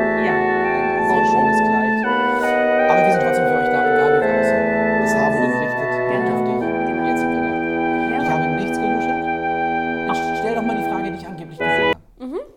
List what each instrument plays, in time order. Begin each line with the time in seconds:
Already playing: bassoon E2, french horn A3, clarinet F#4, flute E5, oboe A5
0.28 flute F#5
0.65 flute G5
0.97 french horn A3, oboe A5, flute A5
2.03 bassoon D#2, french horn B3, oboe F#5, flute B5
2.40 clarinet D#5, oboe F#5, flute F#5
2.79 oboe G5, flute G5
3.13 french horn B3, clarinet C5, oboe F#5, flute F#5
3.49 clarinet B4
3.84 clarinet A4
4.21 bassoon E2, french horn A3, clarinet C5, flute E5, oboe A5
4.57 clarinet B4
4.97 clarinet G4
5.37 bassoon B2, french horn B3, clarinet F#4, flute D#5
5.77 french horn B3, flute E5
6.18 french horn A3, flute F#5
6.61 bassoon E2, french horn B3, clarinet E4, oboe G5, flute G5
11.59 bassoon E2, french horn G#4, clarinet B4, oboe B4, flute G#5
11.80 french horn E4, flute B5